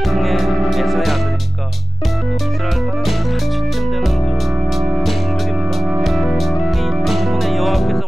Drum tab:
HH |xxxxxxxxxxxx|xxxxxxxxxxxx|
SD |---o-----o--|---o-----o--|
BD |o-----o-o---|o-----o-o--o|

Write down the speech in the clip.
형의 에서의 아들이니까 이스라엘과는 그 사촌쯤 되는 그, 그 동족입니다. 그 본문에 여호와께서